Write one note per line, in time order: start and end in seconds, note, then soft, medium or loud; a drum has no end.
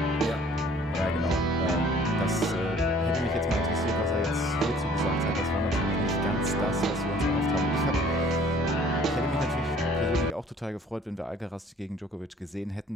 0.00 0.91 D2 medium
0.00 0.52 E2 medium
0.00 3.62 B2 medium
0.00 0.93 D3 loud
0.00 1.77 E3 medium
0.00 1.13 B3 medium
0.00 0.16 G4 medium
0.21 snare loud
0.21 closed hi-hat loud
0.53 3.00 E2 medium
0.58 closed hi-hat medium
0.94 1.64 E1 medium
0.94 1.67 E2 loud
0.94 closed hi-hat medium
1.13 6.83 B3 medium
1.29 2.37 E3 medium
1.29 2.37 G3 medium
1.29 2.38 B3 medium
1.29 1.68 B4 loud
1.29 kick loud
1.29 closed hi-hat medium
1.66 2.03 C2 medium
1.66 2.05 C3 loud
1.66 1.75 A4 loud
1.66 closed hi-hat medium
1.77 2.39 E3 medium
1.85 2.03 G4 medium
2.03 2.75 A1 medium
2.03 2.77 A2 loud
2.03 2.74 F#4 medium
2.03 closed hi-hat medium
2.39 4.23 E3 medium
2.39 snare loud
2.39 closed hi-hat medium
2.77 3.13 E2 loud
2.77 3.14 E3 loud
2.77 3.16 E4 medium
2.77 kick medium
2.77 closed hi-hat medium
3.01 5.48 E2 medium
3.13 3.51 E1 medium
3.13 3.50 E2 loud
3.13 3.33 F#4 medium
3.13 closed hi-hat medium
3.32 3.41 G4 medium
3.50 4.22 E1 loud
3.50 4.24 E2 loud
3.50 4.00 E3 medium
3.50 4.00 G3 medium
3.50 4.01 B3 medium
3.50 3.90 A4 medium
3.50 kick loud
3.50 closed hi-hat medium
3.63 6.09 B2 medium
3.88 4.23 B4 medium
3.88 closed hi-hat medium
4.23 5.33 D2 loud
4.23 5.35 D3 loud
4.23 4.85 E3 medium
4.23 closed hi-hat medium
4.61 5.01 B4 loud
4.61 snare loud
4.61 closed hi-hat loud
4.85 6.72 E3 medium
4.98 5.33 E3 medium
4.98 5.33 G3 soft
4.98 5.33 B3 medium
4.98 5.38 C#5 loud
4.98 closed hi-hat medium
5.35 5.71 E1 medium
5.35 5.72 E2 loud
5.35 5.54 B4 loud
5.35 closed hi-hat medium
5.48 7.93 E2 medium
5.71 7.16 G1 loud
5.71 7.19 G2 loud
5.71 7.90 E3 medium
5.71 7.91 G3 medium
5.71 7.91 B3 medium
5.71 6.12 A4 medium
5.71 kick loud
5.71 closed hi-hat medium
6.08 8.55 B2 medium
6.08 6.28 G4 medium
6.08 closed hi-hat medium
6.45 6.80 A4 medium
6.45 closed hi-hat medium
6.72 7.33 E3 medium
6.83 snare loud
6.83 closed hi-hat loud
7.20 7.90 D2 loud
7.20 7.93 D3 loud
7.20 kick medium
7.20 closed hi-hat medium
7.33 9.17 E3 medium
7.57 7.66 B4 loud
7.57 closed hi-hat medium
7.74 7.94 D5 loud
7.93 8.64 E1 loud
7.93 10.30 E2 medium
7.93 8.66 E2 loud
7.93 9.00 E3 medium
7.93 9.01 G3 soft
7.93 9.00 B3 medium
7.93 8.32 C#5 loud
7.93 kick loud
7.93 closed hi-hat medium
8.30 8.68 B4 medium
8.30 closed hi-hat medium
8.55 10.30 B2 medium
8.64 9.74 D2 medium
8.64 9.76 D3 loud
8.64 8.73 G4 medium
8.64 closed hi-hat medium
8.85 9.05 F#4 medium
9.04 9.42 E4 loud
9.04 snare loud
9.04 closed hi-hat medium
9.17 9.79 E3 medium
9.40 9.75 F#4 medium
9.40 closed hi-hat medium
9.77 10.30 E1 medium
9.77 10.30 E2 loud
9.77 10.30 E3 medium
9.77 9.96 G4 medium
9.77 closed hi-hat medium
9.96 10.15 F#4 medium
10.14 10.30 E3 medium
10.14 10.30 G3 medium
10.14 10.30 B3 medium
10.14 10.30 D4 medium
10.14 kick loud
10.14 closed hi-hat medium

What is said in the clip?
Ja. Ja, genau. Ähm, das äh, hätte mich jetzt mal interessiert, was er jetzt hierzu gesagt hat. Das war natürlich nicht ganz das, was wir uns erhofft haben. Ich habe ich hätte mich natürlich persönlich auch total gefreut, wenn wir Alcaraz gegen Djokovic gesehen hätten.